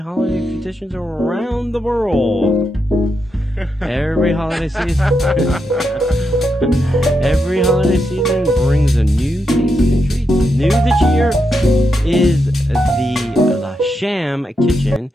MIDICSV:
0, 0, Header, 1, 5, 480
1, 0, Start_track
1, 0, Key_signature, -5, "major"
1, 0, Tempo, 306435
1, 1888, Time_signature, 4, 2, 24, 8
1, 23436, End_track
2, 0, Start_track
2, 0, Title_t, "Upright piano"
2, 0, Program_c, 0, 0
2, 255, Note_on_c, 0, 58, 43
2, 258, Note_on_c, 0, 63, 42
2, 261, Note_on_c, 0, 73, 49
2, 263, Note_on_c, 0, 65, 41
2, 884, Note_off_c, 0, 58, 0
2, 886, Note_off_c, 0, 63, 0
2, 887, Note_off_c, 0, 73, 0
2, 888, Note_off_c, 0, 65, 0
2, 1859, Note_on_c, 0, 58, 38
2, 1863, Note_on_c, 0, 65, 34
2, 1864, Note_on_c, 0, 73, 42
2, 1866, Note_on_c, 0, 67, 34
2, 2147, Note_off_c, 0, 58, 0
2, 2148, Note_off_c, 0, 65, 0
2, 2149, Note_off_c, 0, 73, 0
2, 2150, Note_off_c, 0, 67, 0
2, 3320, Note_on_c, 0, 64, 40
2, 3324, Note_on_c, 0, 58, 41
2, 3330, Note_on_c, 0, 68, 36
2, 3338, Note_on_c, 0, 72, 46
2, 3776, Note_off_c, 0, 72, 0
2, 3781, Note_on_c, 0, 63, 49
2, 3783, Note_on_c, 0, 56, 52
2, 3796, Note_on_c, 0, 65, 51
2, 3799, Note_on_c, 0, 72, 58
2, 3803, Note_off_c, 0, 64, 0
2, 3805, Note_off_c, 0, 58, 0
2, 3808, Note_off_c, 0, 68, 0
2, 4067, Note_off_c, 0, 63, 0
2, 4068, Note_off_c, 0, 56, 0
2, 4074, Note_off_c, 0, 65, 0
2, 4076, Note_off_c, 0, 72, 0
2, 4553, Note_on_c, 0, 56, 50
2, 4563, Note_on_c, 0, 63, 45
2, 4564, Note_on_c, 0, 65, 44
2, 4572, Note_on_c, 0, 68, 52
2, 4730, Note_off_c, 0, 56, 0
2, 4735, Note_off_c, 0, 63, 0
2, 4735, Note_off_c, 0, 65, 0
2, 4740, Note_off_c, 0, 68, 0
2, 6511, Note_on_c, 0, 56, 47
2, 6519, Note_on_c, 0, 66, 50
2, 6527, Note_on_c, 0, 63, 47
2, 6528, Note_on_c, 0, 72, 55
2, 6669, Note_off_c, 0, 56, 0
2, 6673, Note_off_c, 0, 66, 0
2, 6677, Note_off_c, 0, 63, 0
2, 6677, Note_off_c, 0, 72, 0
2, 7995, Note_on_c, 0, 71, 65
2, 8144, Note_off_c, 0, 71, 0
2, 8191, Note_on_c, 0, 72, 66
2, 8411, Note_on_c, 0, 53, 46
2, 8420, Note_on_c, 0, 60, 42
2, 8420, Note_on_c, 0, 61, 43
2, 8431, Note_on_c, 0, 68, 48
2, 8579, Note_off_c, 0, 53, 0
2, 8583, Note_off_c, 0, 60, 0
2, 8583, Note_off_c, 0, 61, 0
2, 8589, Note_off_c, 0, 68, 0
2, 8889, Note_off_c, 0, 72, 0
2, 8926, Note_on_c, 0, 71, 58
2, 9089, Note_off_c, 0, 71, 0
2, 9147, Note_on_c, 0, 73, 71
2, 9408, Note_on_c, 0, 71, 62
2, 9412, Note_off_c, 0, 73, 0
2, 9881, Note_off_c, 0, 71, 0
2, 9905, Note_on_c, 0, 71, 61
2, 10059, Note_off_c, 0, 71, 0
2, 10074, Note_on_c, 0, 73, 67
2, 10352, Note_on_c, 0, 50, 48
2, 10358, Note_on_c, 0, 58, 43
2, 10362, Note_on_c, 0, 68, 57
2, 10371, Note_on_c, 0, 59, 45
2, 10510, Note_off_c, 0, 50, 0
2, 10513, Note_off_c, 0, 58, 0
2, 10515, Note_off_c, 0, 68, 0
2, 10519, Note_off_c, 0, 59, 0
2, 10790, Note_off_c, 0, 73, 0
2, 10863, Note_on_c, 0, 71, 58
2, 11018, Note_off_c, 0, 71, 0
2, 11058, Note_on_c, 0, 74, 74
2, 11327, Note_off_c, 0, 74, 0
2, 11347, Note_on_c, 0, 73, 69
2, 11844, Note_on_c, 0, 70, 61
2, 11940, Note_off_c, 0, 73, 0
2, 11989, Note_off_c, 0, 70, 0
2, 12023, Note_on_c, 0, 71, 73
2, 12277, Note_on_c, 0, 49, 53
2, 12287, Note_on_c, 0, 54, 52
2, 12288, Note_on_c, 0, 56, 50
2, 12290, Note_on_c, 0, 65, 60
2, 12432, Note_off_c, 0, 49, 0
2, 12437, Note_off_c, 0, 54, 0
2, 12438, Note_off_c, 0, 56, 0
2, 12438, Note_off_c, 0, 65, 0
2, 12725, Note_off_c, 0, 71, 0
2, 12808, Note_on_c, 0, 70, 57
2, 12951, Note_off_c, 0, 70, 0
2, 12984, Note_on_c, 0, 73, 71
2, 13251, Note_off_c, 0, 73, 0
2, 13270, Note_on_c, 0, 71, 75
2, 13862, Note_off_c, 0, 71, 0
2, 14849, Note_on_c, 0, 51, 54
2, 14852, Note_on_c, 0, 58, 53
2, 14859, Note_on_c, 0, 59, 53
2, 14859, Note_on_c, 0, 65, 58
2, 15311, Note_off_c, 0, 58, 0
2, 15313, Note_off_c, 0, 65, 0
2, 15328, Note_off_c, 0, 51, 0
2, 15328, Note_on_c, 0, 54, 43
2, 15332, Note_on_c, 0, 49, 45
2, 15333, Note_off_c, 0, 59, 0
2, 15335, Note_on_c, 0, 58, 39
2, 15336, Note_on_c, 0, 65, 46
2, 15601, Note_off_c, 0, 54, 0
2, 15603, Note_off_c, 0, 49, 0
2, 15604, Note_off_c, 0, 58, 0
2, 15605, Note_off_c, 0, 65, 0
2, 16114, Note_on_c, 0, 54, 52
2, 16122, Note_on_c, 0, 49, 55
2, 16124, Note_on_c, 0, 66, 56
2, 16130, Note_on_c, 0, 58, 50
2, 16271, Note_off_c, 0, 54, 0
2, 16275, Note_off_c, 0, 49, 0
2, 16276, Note_off_c, 0, 66, 0
2, 16279, Note_off_c, 0, 58, 0
2, 16649, Note_on_c, 0, 73, 62
2, 16792, Note_off_c, 0, 73, 0
2, 16809, Note_on_c, 0, 77, 68
2, 17083, Note_off_c, 0, 77, 0
2, 17085, Note_on_c, 0, 80, 86
2, 17231, Note_on_c, 0, 49, 56
2, 17236, Note_on_c, 0, 58, 49
2, 17243, Note_on_c, 0, 54, 47
2, 17249, Note_on_c, 0, 63, 58
2, 17250, Note_off_c, 0, 80, 0
2, 17272, Note_on_c, 0, 78, 72
2, 17513, Note_off_c, 0, 49, 0
2, 17515, Note_off_c, 0, 58, 0
2, 17519, Note_off_c, 0, 54, 0
2, 17522, Note_off_c, 0, 63, 0
2, 17549, Note_on_c, 0, 77, 65
2, 17555, Note_off_c, 0, 78, 0
2, 17721, Note_off_c, 0, 77, 0
2, 17767, Note_on_c, 0, 75, 65
2, 18043, Note_off_c, 0, 75, 0
2, 18056, Note_on_c, 0, 73, 65
2, 18215, Note_off_c, 0, 73, 0
2, 18217, Note_on_c, 0, 48, 44
2, 18218, Note_on_c, 0, 66, 47
2, 18219, Note_on_c, 0, 56, 41
2, 18230, Note_on_c, 0, 58, 41
2, 18245, Note_on_c, 0, 72, 62
2, 18486, Note_off_c, 0, 48, 0
2, 18487, Note_off_c, 0, 56, 0
2, 18487, Note_off_c, 0, 66, 0
2, 18492, Note_off_c, 0, 58, 0
2, 18995, Note_on_c, 0, 56, 57
2, 18998, Note_on_c, 0, 60, 55
2, 18999, Note_on_c, 0, 49, 58
2, 19008, Note_on_c, 0, 65, 64
2, 19125, Note_off_c, 0, 72, 0
2, 19152, Note_off_c, 0, 56, 0
2, 19154, Note_off_c, 0, 49, 0
2, 19154, Note_off_c, 0, 60, 0
2, 19159, Note_off_c, 0, 65, 0
2, 19977, Note_on_c, 0, 78, 69
2, 20137, Note_off_c, 0, 78, 0
2, 20176, Note_on_c, 0, 77, 68
2, 20884, Note_off_c, 0, 77, 0
2, 20920, Note_on_c, 0, 51, 59
2, 20921, Note_on_c, 0, 59, 55
2, 20924, Note_on_c, 0, 56, 55
2, 20925, Note_on_c, 0, 66, 64
2, 20960, Note_on_c, 0, 75, 70
2, 21076, Note_off_c, 0, 51, 0
2, 21077, Note_off_c, 0, 59, 0
2, 21078, Note_off_c, 0, 56, 0
2, 21078, Note_off_c, 0, 66, 0
2, 21109, Note_off_c, 0, 75, 0
2, 21143, Note_on_c, 0, 73, 60
2, 21565, Note_off_c, 0, 73, 0
2, 21607, Note_on_c, 0, 71, 66
2, 21778, Note_off_c, 0, 71, 0
2, 22832, Note_on_c, 0, 49, 54
2, 22835, Note_on_c, 0, 54, 48
2, 22836, Note_on_c, 0, 65, 64
2, 22844, Note_on_c, 0, 58, 50
2, 22992, Note_off_c, 0, 49, 0
2, 22994, Note_off_c, 0, 54, 0
2, 22994, Note_off_c, 0, 65, 0
2, 22998, Note_off_c, 0, 58, 0
2, 23366, Note_on_c, 0, 73, 77
2, 23436, Note_off_c, 0, 73, 0
2, 23436, End_track
3, 0, Start_track
3, 0, Title_t, "Upright bass"
3, 0, Program_c, 1, 32
3, 444, Note_on_c, 1, 32, 59
3, 1207, Note_off_c, 1, 32, 0
3, 1419, Note_on_c, 1, 32, 58
3, 1860, Note_off_c, 1, 32, 0
3, 2367, Note_on_c, 1, 32, 63
3, 3128, Note_off_c, 1, 32, 0
3, 3325, Note_on_c, 1, 32, 62
3, 4087, Note_off_c, 1, 32, 0
3, 4299, Note_on_c, 1, 32, 61
3, 5055, Note_off_c, 1, 32, 0
3, 5230, Note_on_c, 1, 32, 62
3, 5999, Note_off_c, 1, 32, 0
3, 6195, Note_on_c, 1, 32, 64
3, 6962, Note_off_c, 1, 32, 0
3, 7160, Note_on_c, 1, 32, 60
3, 7609, Note_off_c, 1, 32, 0
3, 7651, Note_on_c, 1, 37, 67
3, 8095, Note_off_c, 1, 37, 0
3, 8133, Note_on_c, 1, 36, 57
3, 8576, Note_off_c, 1, 36, 0
3, 8605, Note_on_c, 1, 32, 69
3, 9517, Note_off_c, 1, 32, 0
3, 9566, Note_on_c, 1, 34, 74
3, 10295, Note_off_c, 1, 34, 0
3, 10345, Note_on_c, 1, 32, 54
3, 10511, Note_off_c, 1, 32, 0
3, 10522, Note_on_c, 1, 29, 74
3, 11436, Note_off_c, 1, 29, 0
3, 11487, Note_on_c, 1, 39, 72
3, 11933, Note_off_c, 1, 39, 0
3, 11955, Note_on_c, 1, 37, 64
3, 12407, Note_off_c, 1, 37, 0
3, 12453, Note_on_c, 1, 34, 71
3, 13362, Note_off_c, 1, 34, 0
3, 13417, Note_on_c, 1, 37, 72
3, 14324, Note_off_c, 1, 37, 0
3, 14370, Note_on_c, 1, 32, 73
3, 15280, Note_off_c, 1, 32, 0
3, 15328, Note_on_c, 1, 30, 72
3, 15774, Note_off_c, 1, 30, 0
3, 15815, Note_on_c, 1, 29, 65
3, 16258, Note_off_c, 1, 29, 0
3, 16286, Note_on_c, 1, 37, 72
3, 17199, Note_off_c, 1, 37, 0
3, 17236, Note_on_c, 1, 39, 72
3, 17688, Note_off_c, 1, 39, 0
3, 17737, Note_on_c, 1, 33, 64
3, 18179, Note_off_c, 1, 33, 0
3, 18205, Note_on_c, 1, 32, 74
3, 18936, Note_off_c, 1, 32, 0
3, 19158, Note_on_c, 1, 37, 72
3, 20076, Note_off_c, 1, 37, 0
3, 20130, Note_on_c, 1, 32, 73
3, 20859, Note_off_c, 1, 32, 0
3, 23006, Note_on_c, 1, 30, 74
3, 23436, Note_off_c, 1, 30, 0
3, 23436, End_track
4, 0, Start_track
4, 0, Title_t, "Muted upright bass strokes"
4, 18990, Note_on_c, 9, 29, 33
4, 19147, Note_off_c, 9, 29, 0
4, 20932, Note_on_c, 9, 29, 33
4, 21089, Note_off_c, 9, 29, 0
4, 23436, End_track
5, 0, Start_track
5, 0, Title_t, "Drums"
5, 7645, Note_on_c, 9, 36, 27
5, 7653, Note_on_c, 9, 46, 33
5, 7802, Note_off_c, 9, 36, 0
5, 7810, Note_off_c, 9, 46, 0
5, 8135, Note_on_c, 9, 42, 41
5, 8292, Note_off_c, 9, 42, 0
5, 8440, Note_on_c, 9, 46, 31
5, 8596, Note_off_c, 9, 46, 0
5, 8605, Note_on_c, 9, 36, 27
5, 8616, Note_on_c, 9, 46, 32
5, 8761, Note_off_c, 9, 36, 0
5, 8772, Note_off_c, 9, 46, 0
5, 9086, Note_on_c, 9, 37, 46
5, 9089, Note_on_c, 9, 42, 39
5, 9242, Note_off_c, 9, 37, 0
5, 9245, Note_off_c, 9, 42, 0
5, 9398, Note_on_c, 9, 46, 27
5, 9555, Note_off_c, 9, 46, 0
5, 9565, Note_on_c, 9, 36, 26
5, 9577, Note_on_c, 9, 46, 37
5, 9722, Note_off_c, 9, 36, 0
5, 9734, Note_off_c, 9, 46, 0
5, 10041, Note_on_c, 9, 42, 43
5, 10198, Note_off_c, 9, 42, 0
5, 10525, Note_on_c, 9, 36, 26
5, 10529, Note_on_c, 9, 46, 34
5, 10682, Note_off_c, 9, 36, 0
5, 10686, Note_off_c, 9, 46, 0
5, 11006, Note_on_c, 9, 37, 50
5, 11009, Note_on_c, 9, 42, 40
5, 11163, Note_off_c, 9, 37, 0
5, 11166, Note_off_c, 9, 42, 0
5, 11321, Note_on_c, 9, 46, 26
5, 11478, Note_off_c, 9, 46, 0
5, 11485, Note_on_c, 9, 36, 28
5, 11488, Note_on_c, 9, 46, 35
5, 11642, Note_off_c, 9, 36, 0
5, 11644, Note_off_c, 9, 46, 0
5, 11961, Note_on_c, 9, 42, 44
5, 12118, Note_off_c, 9, 42, 0
5, 12269, Note_on_c, 9, 46, 30
5, 12425, Note_off_c, 9, 46, 0
5, 12448, Note_on_c, 9, 36, 26
5, 12451, Note_on_c, 9, 46, 34
5, 12604, Note_off_c, 9, 36, 0
5, 12607, Note_off_c, 9, 46, 0
5, 12926, Note_on_c, 9, 37, 51
5, 12929, Note_on_c, 9, 42, 38
5, 13083, Note_off_c, 9, 37, 0
5, 13086, Note_off_c, 9, 42, 0
5, 13237, Note_on_c, 9, 46, 27
5, 13394, Note_off_c, 9, 46, 0
5, 13412, Note_on_c, 9, 36, 27
5, 13412, Note_on_c, 9, 46, 35
5, 13569, Note_off_c, 9, 36, 0
5, 13569, Note_off_c, 9, 46, 0
5, 13901, Note_on_c, 9, 42, 42
5, 14058, Note_off_c, 9, 42, 0
5, 14209, Note_on_c, 9, 46, 29
5, 14365, Note_off_c, 9, 46, 0
5, 14378, Note_on_c, 9, 36, 26
5, 14385, Note_on_c, 9, 46, 35
5, 14535, Note_off_c, 9, 36, 0
5, 14541, Note_off_c, 9, 46, 0
5, 14850, Note_on_c, 9, 37, 48
5, 14853, Note_on_c, 9, 42, 38
5, 15007, Note_off_c, 9, 37, 0
5, 15010, Note_off_c, 9, 42, 0
5, 15161, Note_on_c, 9, 46, 28
5, 15318, Note_off_c, 9, 46, 0
5, 15330, Note_on_c, 9, 46, 36
5, 15332, Note_on_c, 9, 36, 26
5, 15487, Note_off_c, 9, 46, 0
5, 15488, Note_off_c, 9, 36, 0
5, 15821, Note_on_c, 9, 42, 40
5, 15978, Note_off_c, 9, 42, 0
5, 16120, Note_on_c, 9, 46, 30
5, 16277, Note_off_c, 9, 46, 0
5, 16290, Note_on_c, 9, 36, 26
5, 16299, Note_on_c, 9, 46, 32
5, 16447, Note_off_c, 9, 36, 0
5, 16456, Note_off_c, 9, 46, 0
5, 16762, Note_on_c, 9, 37, 49
5, 16765, Note_on_c, 9, 42, 44
5, 16918, Note_off_c, 9, 37, 0
5, 16921, Note_off_c, 9, 42, 0
5, 17075, Note_on_c, 9, 46, 29
5, 17231, Note_off_c, 9, 46, 0
5, 17242, Note_on_c, 9, 36, 27
5, 17249, Note_on_c, 9, 46, 36
5, 17398, Note_off_c, 9, 36, 0
5, 17406, Note_off_c, 9, 46, 0
5, 17724, Note_on_c, 9, 42, 41
5, 17880, Note_off_c, 9, 42, 0
5, 18037, Note_on_c, 9, 38, 27
5, 18040, Note_on_c, 9, 46, 30
5, 18194, Note_off_c, 9, 38, 0
5, 18197, Note_off_c, 9, 46, 0
5, 18204, Note_on_c, 9, 36, 28
5, 18213, Note_on_c, 9, 46, 35
5, 18361, Note_off_c, 9, 36, 0
5, 18369, Note_off_c, 9, 46, 0
5, 18688, Note_on_c, 9, 37, 50
5, 18691, Note_on_c, 9, 42, 40
5, 18844, Note_off_c, 9, 37, 0
5, 18848, Note_off_c, 9, 42, 0
5, 18992, Note_on_c, 9, 46, 30
5, 19148, Note_off_c, 9, 46, 0
5, 19165, Note_on_c, 9, 36, 27
5, 19172, Note_on_c, 9, 46, 38
5, 19322, Note_off_c, 9, 36, 0
5, 19329, Note_off_c, 9, 46, 0
5, 19651, Note_on_c, 9, 42, 42
5, 19807, Note_off_c, 9, 42, 0
5, 19967, Note_on_c, 9, 46, 29
5, 20123, Note_off_c, 9, 46, 0
5, 20136, Note_on_c, 9, 36, 28
5, 20141, Note_on_c, 9, 46, 34
5, 20293, Note_off_c, 9, 36, 0
5, 20298, Note_off_c, 9, 46, 0
5, 20611, Note_on_c, 9, 37, 52
5, 20614, Note_on_c, 9, 42, 40
5, 20768, Note_off_c, 9, 37, 0
5, 20771, Note_off_c, 9, 42, 0
5, 20921, Note_on_c, 9, 46, 28
5, 21077, Note_off_c, 9, 46, 0
5, 23013, Note_on_c, 9, 36, 30
5, 23021, Note_on_c, 9, 46, 42
5, 23169, Note_off_c, 9, 36, 0
5, 23178, Note_off_c, 9, 46, 0
5, 23436, End_track
0, 0, End_of_file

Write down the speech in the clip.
holiday traditions around the world. Every holiday season, every holiday season brings a new taste and treats. New this year is the La Sham Kitchen